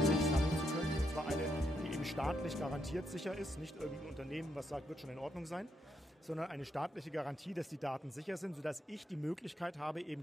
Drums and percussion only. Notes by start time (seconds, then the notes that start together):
0.04 high conga, shaker
0.21 shaker
0.36 kick, shaker
0.52 low conga, shaker
0.67 shaker
0.83 high conga, shaker
0.98 kick, shaker
1.15 shaker
1.30 shaker
1.46 shaker
1.60 kick, shaker
1.77 high conga, shaker
1.92 low conga, shaker
2.08 shaker
2.23 kick, shaker
2.40 shaker
2.54 high conga, shaker
2.71 shaker
2.86 kick, shaker
3.02 shaker
3.17 shaker
3.33 high conga, shaker
3.48 kick, shaker
3.65 shaker
3.80 shaker
3.95 low conga, shaker
4.10 kick, shaker
4.27 high conga, shaker
4.42 shaker
4.57 low conga, shaker
4.73 kick, shaker
4.90 shaker
5.04 high conga, shaker
5.21 shaker
5.35 kick, shaker
5.51 low conga, shaker
5.68 shaker
5.83 high conga, shaker
5.98 kick, shaker
6.15 shaker
6.30 shaker
6.46 shaker
6.60 kick, shaker
6.77 high conga, shaker
6.92 low conga, shaker
7.08 shaker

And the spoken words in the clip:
sich sammeln zu können. Und zwar eine, die eben staatlich garantiert sicher ist, nicht irgendein Unternehmen, was sagt, wird schon in Ordnung sein, sondern eine staatliche Garantie, dass die Daten sicher sind, sodass ich die Möglichkeit habe, eben